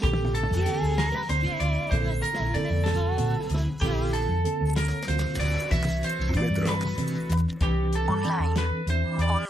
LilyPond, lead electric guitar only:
\new Staff \with { instrumentName = "Lead electric guitar" } { \time 6/8 \key bes \major \tempo 4. = 63 g'8 a'4 bes'8 c''8 d''8 | c''8 bes'8 d''8 a'4 r8 | g'8 a'4 bes'8 c''8 d''8 | e''8 c''8 d''8 b'4 r8 |
g'8 a'4 b'8 c''8 d''8 | }